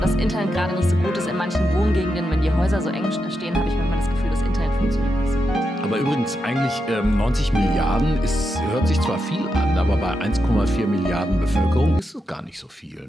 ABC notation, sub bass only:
X:1
M:4/4
L:1/16
Q:"Swing 16ths" 1/4=60
K:Ebmix
V:1 name="Sub bass" clef=bass
F,,, z F,, F,, z2 D,,2 C,, C,,2 z3 F,,,2- | F,,,6- F,,, z4 z F,,,2 E,,,2- | E,,,2 E,, E,, z2 D,,2 B,,, B,,,2 z A,,, A,,, E,,2 |]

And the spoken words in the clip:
das Internet gerade nicht so gut ja. ist. In manchen Wohngegenden, wenn die Häuser so eng stehen, habe ich manchmal das Gefühl, das Internet funktioniert nicht so gut. Aber übrigens, eigentlich ähm, 90 Milliarden ist, hört sich zwar viel an, aber bei 1,4 Milliarden Bevölkerung ist es gar nicht so viel.